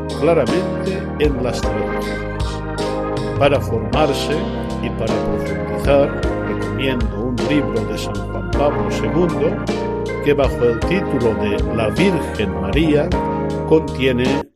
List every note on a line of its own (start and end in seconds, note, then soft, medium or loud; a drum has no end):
0.00 0.44 D#2 medium
0.00 0.44 D#3 medium
0.00 0.23 G#3 medium
0.00 0.23 C4 medium
0.00 0.13 D#4 medium
0.00 0.24 D#4 medium
0.00 0.27 C5 medium
0.09 1.60 A#3 medium
0.09 0.48 C#4 medium
0.09 1.63 G4 medium
0.09 closed hi-hat soft
0.09 tambourine medium
0.47 1.21 D#2 medium
0.47 1.59 D#3 soft
0.47 1.60 F3 soft
0.47 1.38 G3 medium
0.47 1.60 G3 soft
0.47 1.60 C#4 soft
0.47 1.38 D#4 medium
0.47 1.39 F4 medium
0.47 1.39 C#5 medium
0.47 snare medium
0.47 closed hi-hat medium
0.47 tambourine medium
0.86 closed hi-hat soft
0.86 tambourine soft
1.24 1.60 G1 medium
1.24 kick medium
1.24 closed hi-hat soft
1.63 3.51 G#1 medium
1.63 2.75 G#2 medium
1.63 2.14 G#3 soft
1.63 2.54 G#3 medium
1.63 2.14 A#3 soft
1.63 2.15 C4 medium
1.63 2.54 D#4 medium
1.63 2.75 D#4 medium
1.63 2.54 G4 medium
1.63 2.75 G4 medium
1.63 2.36 C5 medium
1.63 2.54 C5 medium
1.63 kick medium
1.63 closed hi-hat medium
2.02 closed hi-hat soft
2.02 tambourine soft
2.34 2.41 A4 medium
2.40 2.81 A#4 medium
2.40 kick medium
2.40 closed hi-hat soft
2.40 tambourine soft
2.77 3.68 G#3 medium
2.77 3.56 C4 soft
2.77 3.69 D#4 medium
2.77 3.90 D#4 soft
2.77 3.69 G4 soft
2.77 3.62 G#4 medium
2.77 2.85 A#4 soft
2.77 snare soft
2.77 tambourine medium
2.86 3.72 C5 medium
3.17 high tom medium
3.17 tambourine soft
3.36 mid tom medium
3.55 3.91 A#1 medium
3.55 3.90 G3 soft
3.55 3.91 A#3 soft
3.55 3.91 C4 soft
3.55 mid tom medium
3.92 4.66 C2 medium
3.92 5.05 C3 medium
3.92 5.04 E3 soft
3.92 5.05 G3 soft
3.92 4.83 A#3 medium
3.92 5.05 A#3 medium
3.92 4.84 E4 medium
3.92 4.84 G4 medium
3.92 4.84 C5 medium
3.92 kick medium
3.92 crash medium
4.32 closed hi-hat soft
4.70 5.06 C2 medium
4.70 closed hi-hat soft
5.07 5.81 D#2 medium
5.07 6.20 D#3 medium
5.07 6.19 F3 soft
5.07 5.99 G#3 medium
5.07 6.20 G#3 soft
5.07 6.20 C#4 soft
5.07 5.99 D#4 medium
5.07 5.99 F4 medium
5.07 6.00 C#5 medium
5.07 snare medium
5.07 closed hi-hat medium
5.39 5.46 C#5 soft
5.45 5.82 C5 medium
5.45 closed hi-hat soft
5.84 6.20 G1 medium
5.84 6.96 D#4 medium
5.84 6.96 F4 medium
5.84 7.03 A#4 medium
5.84 kick medium
5.84 closed hi-hat soft
6.20 6.96 G#1 medium
6.20 7.35 G#2 medium
6.20 6.73 F3 soft
6.20 7.13 G#3 medium
6.20 6.73 A#3 soft
6.20 6.74 C4 medium
6.20 7.14 D#4 medium
6.20 7.14 F4 medium
6.20 kick loud
6.20 closed hi-hat medium
6.24 6.30 A#4 medium
6.31 7.17 C5 medium
6.62 closed hi-hat soft
6.99 8.11 G#1 medium
6.99 7.16 G#4 medium
6.99 kick medium
6.99 closed hi-hat soft
7.38 8.29 G#3 medium
7.38 7.75 C4 medium
7.38 8.29 D#4 medium
7.38 8.14 F4 medium
7.38 8.29 F4 medium
7.38 7.46 A#4 soft
7.38 snare loud
7.38 closed hi-hat medium
7.46 8.32 C5 medium
7.75 8.10 F3 soft
7.75 8.10 A#3 soft
7.75 8.11 C4 soft
7.75 closed hi-hat soft
8.15 8.53 G#1 medium
8.15 8.53 F4 medium
8.15 closed hi-hat soft
8.53 9.26 A#1 medium
8.53 9.65 A#2 medium
8.53 9.64 D3 soft
8.53 9.43 G#3 medium
8.53 9.64 G#3 medium
8.53 9.64 C4 medium
8.53 9.44 D4 medium
8.53 9.65 D4 medium
8.53 9.44 F4 medium
8.53 9.65 F4 medium
8.53 8.93 G#4 medium
8.53 9.44 A#4 medium
8.53 kick medium
8.53 closed hi-hat medium
8.92 9.31 C5 medium
8.92 closed hi-hat soft
9.29 10.41 A#1 medium
9.29 9.48 D5 medium
9.29 closed hi-hat soft
9.67 10.58 G#3 medium
9.67 10.58 D4 medium
9.67 10.58 F4 medium
9.67 9.75 A4 medium
9.67 9.85 D5 medium
9.67 snare medium
9.67 closed hi-hat medium
9.75 10.62 A#4 medium
10.06 10.25 C5 medium
10.06 closed hi-hat soft
10.44 10.79 D2 medium
10.44 11.56 D#4 medium
10.44 11.22 A#4 medium
10.44 kick medium
10.44 closed hi-hat soft
10.82 11.55 D#2 medium
10.82 11.93 D#3 medium
10.82 11.94 D#3 medium
10.82 11.72 G#3 medium
10.82 11.94 G#3 soft
10.82 11.72 C4 medium
10.82 11.94 C4 medium
10.82 11.73 D#4 medium
10.82 11.73 C5 medium
10.82 kick loud
10.82 closed hi-hat medium
11.21 11.61 A#4 medium
11.21 closed hi-hat soft
11.58 11.94 D#2 medium
11.58 11.99 G#4 medium
11.58 kick medium
11.58 closed hi-hat soft
11.96 12.69 D#2 medium
11.96 13.08 D#3 soft
11.96 13.08 F3 soft
11.96 12.87 G3 medium
11.96 13.08 G3 soft
11.96 13.09 A#3 soft
11.96 12.87 C#4 medium
11.96 13.09 C#4 medium
11.96 12.87 D#4 medium
11.96 12.87 A#4 medium
11.96 snare medium
11.96 closed hi-hat medium
12.00 12.81 G4 medium
12.35 closed hi-hat soft
12.73 13.09 C#2 medium
12.73 kick medium
12.73 closed hi-hat soft
13.11 13.84 D#2 medium
13.11 14.23 D#3 medium
13.11 13.62 F3 medium
13.11 14.02 G#3 medium
13.11 13.63 G#3 medium
13.11 14.02 C#4 medium
13.11 13.63 C#4 medium
13.11 14.02 D#4 medium
13.11 14.02 A#4 medium
13.11 kick medium
13.11 closed hi-hat medium
13.50 closed hi-hat soft
13.88 14.41 D#2 medium
13.88 closed hi-hat soft
14.25 14.41 G#3 medium
14.25 14.41 C#4 medium
14.25 14.41 D#4 medium
14.25 14.33 G#4 medium
14.25 snare loud
14.25 closed hi-hat medium
14.33 14.41 A#4 medium